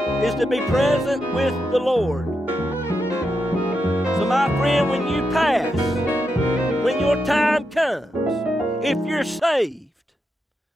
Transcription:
Already playing: saxophone section C4 F4 G#4 D#5
0.06 grand piano C#2
0.36 grand piano C4 C#4 D#4 F4
0.58 saxophone section G#3 D#4 F4 C#5
0.68 grand piano G#1 C3, saxophone section G#3 D#4 F4 C5
1.00 grand piano C4 C#4 D#4 F4
1.21 saxophone section F3 B3 D#4 G#4
1.33 grand piano F2
1.63 grand piano G#3 D#4 F4
1.96 grand piano E2
2.26 grand piano G#3 D4 E4 F#4
2.47 saxophone section F#3 C#4 F4 A#4
2.58 grand piano D#2
2.72 saxophone section B4
2.82 saxophone section A#4
2.89 grand piano F#3 C#4 D#4 F4, saxophone section G#4
3.00 saxophone section A#4
3.10 saxophone section G#3 C#4 F4 C5
3.21 grand piano A#1, saxophone section F#3 C#4 F4 A#4
3.52 saxophone section F3 A#3 C#4 G#4, grand piano F#3 C#4 D#4 F4
3.73 saxophone section F#3 C#4 E4 A#4
3.84 grand piano F#2
4.04 saxophone section A#3 E4 F#4 C5
4.16 grand piano F#3 A#3 E4
4.35 saxophone section A#3 E4 F#4 C#5
4.47 grand piano C#2 C#3
4.78 grand piano F#3 A#3 E4
4.99 saxophone section F#3 B3 D#4 G#4
5.09 grand piano B1
5.41 grand piano A#3 B3 D#4
5.63 saxophone section F#3 A#3 D#4 B4
5.73 grand piano F#1 A#2, saxophone section F#3 B3 D#4 A#4
5.95 saxophone section F#3 A#3 D#4 B4
6.04 grand piano A#3 B3 D#4, saxophone section A#3 D#4 F#4 C#5
6.25 saxophone section F#3 A#3 D#4 B4
6.36 grand piano C2 C3, saxophone section F#3 C4 D#4 A#4
6.56 saxophone section A#3 D#4 F#4 C5
6.68 saxophone section F#3 C4 D#4 A#4, grand piano A#3 C4 D#4
6.89 saxophone section C#4 F#4 A4 D#5
6.99 grand piano B1
7.32 grand piano G#3 A3 B3 C#4 D#4
8.14 grand piano A#2 G#3 C#4 G#4 A#4 C#5
8.26 grand piano E4 E5
8.46 grand piano D#4 D#5
8.60 grand piano F4 A#4 C#5 F5
8.89 grand piano F3 G#3 D#4

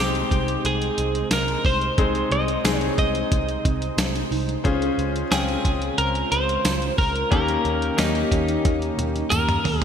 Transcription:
Already playing: picked electric bass C2, analog synth pad C3 G#3 D#4 C5, grand piano G#3 G#4
0.00 grand piano C4 D#4 C5, clean electric guitar G4
0.15 closed hi-hat
0.31 picked electric bass C2, kick, closed hi-hat
0.48 closed hi-hat
0.65 picked electric bass C2, clean electric guitar G#4, closed hi-hat
0.82 closed hi-hat
0.98 picked electric bass C2, closed hi-hat
1.15 closed hi-hat
1.31 picked electric bass C2, clean electric guitar A#4, snare, closed hi-hat, tambourine
1.48 closed hi-hat
1.64 picked electric bass C2, clean electric guitar C5, kick, open hi-hat
1.82 closed hi-hat
1.98 picked electric bass C2, grand piano G#3 C4 D#4 G#4, kick, closed hi-hat
2.15 closed hi-hat
2.31 picked electric bass C2, clean electric guitar D#5, closed hi-hat
2.48 closed hi-hat
2.64 picked electric bass C2, grand piano G#3 C4 D#4 G#4, snare, closed hi-hat, tambourine
2.79 clean electric guitar C#5, closed hi-hat
2.98 picked electric bass C2, clean electric guitar D#5, kick, closed hi-hat
3.15 closed hi-hat
3.32 picked electric bass C2, kick, closed hi-hat
3.49 closed hi-hat
3.65 picked electric bass C2, marimba C4, kick, closed hi-hat
3.82 closed hi-hat
3.97 picked electric bass C2, snare, closed hi-hat, tambourine
4.16 closed hi-hat
4.31 picked electric bass C2, marimba D#4, open hi-hat
4.49 closed hi-hat
4.64 picked electric bass C#2, analog synth pad C#3 G#3 F4, grand piano C#4 F4 G#4 C5, marimba C#4, kick, closed hi-hat
4.82 closed hi-hat
4.98 picked electric bass C#2, closed hi-hat
5.16 closed hi-hat
5.31 picked electric bass C#2, grand piano C4 C#4 F4 G5, clean electric guitar G#4, snare, closed hi-hat, tambourine
5.49 closed hi-hat
5.65 picked electric bass C#2, kick, closed hi-hat
5.82 closed hi-hat
5.98 picked electric bass C#2, clean electric guitar A#4, closed hi-hat
6.15 closed hi-hat
6.32 picked electric bass C#2, clean electric guitar C5, closed hi-hat
6.49 closed hi-hat
6.65 picked electric bass C#2, snare, closed hi-hat, tambourine
6.82 closed hi-hat
6.98 picked electric bass C#2, clean electric guitar A#4, kick, open hi-hat
7.16 closed hi-hat
7.31 picked electric bass D#2, analog synth pad D#3 A#3 C#4 G4, grand piano A#3 C#4 D#4 G4, clean electric guitar A#4, kick, closed hi-hat
7.48 closed hi-hat
7.65 picked electric bass D#2, closed hi-hat
7.82 closed hi-hat
7.97 picked electric bass D#2, grand piano A#3 C#4 D#4 G4, clean electric guitar D#4, snare, closed hi-hat, tambourine
8.15 closed hi-hat
8.31 picked electric bass D#2, kick, closed hi-hat
8.48 closed hi-hat
8.65 picked electric bass D#2, kick, closed hi-hat, high tom
8.82 closed hi-hat
8.98 picked electric bass D#2, closed hi-hat, mid tom
9.16 closed hi-hat
9.30 picked electric bass D#2, clean electric guitar A#4, closed hi-hat, mid tom, tambourine
9.49 closed hi-hat, mid tom
9.65 picked electric bass D#2, floor tom, open hi-hat
9.78 clean electric guitar G#4

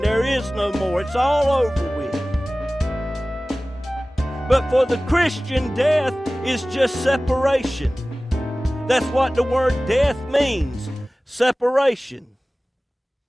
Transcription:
Already playing: flugelhorn C5
0.04 tine electric piano C2, upright piano A#3 C4 D#4 G4 C5, kick, closed hi-hat
0.39 flugelhorn D#5, closed hi-hat
0.62 tine electric piano D2
0.73 tine electric piano D2, snare, closed hi-hat
1.07 flugelhorn F5, closed hi-hat
1.41 tine electric piano D#2, flugelhorn D5, closed hi-hat
1.76 upright piano A#3 D4 D#4 G4 C#5, kick, closed hi-hat
1.85 upright piano D5
2.13 tine electric piano G2, snare, closed hi-hat
2.34 kick
2.46 tine electric piano A#1, flugelhorn D#5, closed hi-hat
2.69 closed hi-hat
2.80 tine electric piano A1, upright piano A3 C4 E4 G4 B4, flugelhorn E5, kick, closed hi-hat
3.15 closed hi-hat
3.49 tine electric piano B1, snare, closed hi-hat
3.84 flugelhorn G5, closed hi-hat
4.07 tine electric piano D2
4.18 tine electric piano D2, upright piano A3 D4 D#4 F#4 C5, flugelhorn F#5, kick, closed hi-hat
4.52 upright piano A3 D4 D#4 F#4 C5, kick, closed hi-hat
4.88 tine electric piano F#2, snare, closed hi-hat
5.10 kick
5.22 tine electric piano G#2, closed hi-hat
5.44 closed hi-hat
5.56 tine electric piano G2, upright piano A#3 C4 D4 F4 G#4, flugelhorn G4, kick, closed hi-hat
5.64 upright piano A4
5.91 closed hi-hat
6.13 tine electric piano F2
6.25 tine electric piano F2, upright piano A#3 C4 D4 A4 F5, snare, closed hi-hat
6.60 flugelhorn F#4, closed hi-hat
6.82 tine electric piano E2
6.94 tine electric piano E2, upright piano B3 C4 D4 E4 G#4, closed hi-hat
7.26 flugelhorn F#4, kick, closed hi-hat
7.31 flugelhorn E4
7.52 tine electric piano B1
7.63 tine electric piano B1, snare, closed hi-hat
7.85 kick
7.97 tine electric piano A#2, closed hi-hat
8.31 tine electric piano A2, upright piano A3 C4 D#4 G4 A4, flugelhorn D#4, kick, closed hi-hat
8.65 kick, closed hi-hat
8.89 tine electric piano D#2
8.99 tine electric piano D#2, upright piano A3 C4 D#4 G4 C5, snare, closed hi-hat
9.35 flugelhorn C5, closed hi-hat
9.69 tine electric piano D2, upright piano C4 D4 D#4 F#4 A4, kick, closed hi-hat
10.03 flugelhorn A4, kick, closed hi-hat
10.27 tine electric piano C2
10.39 tine electric piano C2, snare, closed hi-hat
10.61 kick
10.73 tine electric piano G#2, open hi-hat
10.96 closed hi-hat

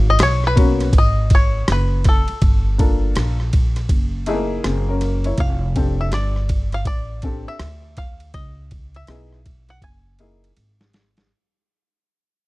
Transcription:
Already playing: upright bass G#1
0.10 five-string banjo D#5
0.19 upright bass B1, five-string banjo C#5, cross-stick, hi-hat pedal, ride
0.44 five-string banjo B4, cross-stick
0.56 upright piano A#3 B3 C#4 F#4, kick, ride
0.80 cross-stick, ride
0.93 upright bass G#1, kick, ride
0.98 five-string banjo D#5
1.30 kick, ride
1.35 five-string banjo C#5
1.68 upright bass F#1, cross-stick, hi-hat pedal, ride
1.72 five-string banjo B4
2.04 kick, cross-stick, ride
2.09 five-string banjo A4
2.28 muted upright bass stroke, ride
2.42 upright bass G1, kick, ride
2.78 upright piano A#3 D4 F4 A4, kick, ride
3.16 upright bass A#1, cross-stick, hi-hat pedal, ride
3.40 cross-stick
3.53 kick, ride
3.76 cross-stick, ride
3.89 upright bass F#1, kick, ride
4.26 upright piano A3 D#4 E4 G#4, ride
4.33 upright piano A#3
4.64 upright bass F#1, upright piano C4 G#4, cross-stick, hi-hat pedal, ride
4.89 upright piano C#4 A#4
5.01 cross-stick, ride
5.24 upright piano E4 C#5, ride
5.38 upright bass F1, five-string banjo F5, kick, ride
5.76 upright piano C4 D4 G4 A4, kick, ride
6.01 five-string banjo E5
6.12 upright bass G1, five-string banjo D5, cross-stick, hi-hat pedal, ride
6.36 cross-stick
6.49 kick, ride
6.72 five-string banjo F5, cross-stick, ride
6.85 upright bass A1, five-string banjo D5, kick, ride
7.22 upright piano C4 D4 G4 A4, kick, ride
7.47 five-string banjo E5, muted upright bass stroke
7.59 upright bass D2, cross-stick, hi-hat pedal, ride
7.97 five-string banjo F5, kick, cross-stick, ride
8.20 ride
8.34 upright bass C#2, five-string banjo D#5, kick, ride
8.71 kick, ride
8.95 five-string banjo E5, ride
9.07 upright bass B1, upright piano B3 D#4 E4 G#4, cross-stick, hi-hat pedal, ride
9.33 cross-stick
9.46 kick, ride
9.69 five-string banjo F#5, cross-stick, ride
9.82 upright bass F#1, five-string banjo G#5, kick, ride
10.19 upright piano A#3 D#4 E4 G#4, ride
10.44 ride
10.57 upright bass G#1, hi-hat pedal, ride
10.81 snare
10.93 snare, ride
11.17 snare, ride

